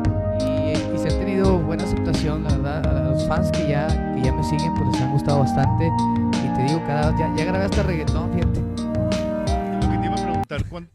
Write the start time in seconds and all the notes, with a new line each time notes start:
Already playing: A#3 D#4 G4
0.05 G#1 G#2 G#3 C4 D#5, floor tom
0.40 C4, tambourine
0.57 floor tom
0.75 D#4 C5, snare, tambourine
1.10 G#4, kick, tambourine
1.44 G#1 D#4, kick, floor tom, tambourine
1.79 G#4, tambourine
1.97 floor tom
2.14 C2 D#4, snare, tambourine
2.49 D2 C4, kick, floor tom, tambourine
2.84 D#2 D#3 G3 A#3 D#5, kick, floor tom
3.19 A#3, tambourine
3.37 D#2, floor tom
3.54 D#4, snare, tambourine
3.89 G4 G5, kick, tambourine
4.24 D#2 D#4 A#5, kick, floor tom, tambourine
4.59 tambourine
4.76 floor tom
4.94 D#4 G#5, snare, tambourine
5.29 A#3 G5, floor tom, tambourine
5.63 A#1 A#2 F3 D4 A#5, floor tom
5.98 A#3, tambourine
6.16 floor tom
6.33 D4 G#5, snare, tambourine
6.68 A#4, tambourine
7.03 A#1 D4 A#5, kick, floor tom, tambourine
7.38 A#4, tambourine
7.55 floor tom
7.72 D2 D4, snare, tambourine
8.07 G#1 A#3, kick, floor tom, tambourine
8.42 A#1 A#2 G3 D#4, kick, floor tom
8.77 A#3 D#5, tambourine
8.95 A#1, floor tom
9.12 D#4, snare, tambourine
9.47 G4 F5, kick, tambourine
9.82 A#1 D#4 G5, kick, floor tom, tambourine
10.17 G4, tambourine
10.34 floor tom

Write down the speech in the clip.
y, y se han tenido buena aceptación, la verdad. A, los fans que ya, que ya me siguen, pues les han gustado bastante. Y te digo, cada ya, ya grabé hasta reggaetón, fíjate. Lo que te iba a preguntar,